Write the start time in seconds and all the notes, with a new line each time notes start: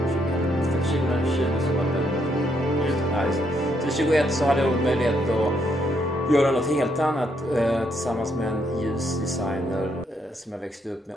Already playing: F2 C3 G3 D4 E4 A4 B4
5.96 F2 C3 A4
7.56 E4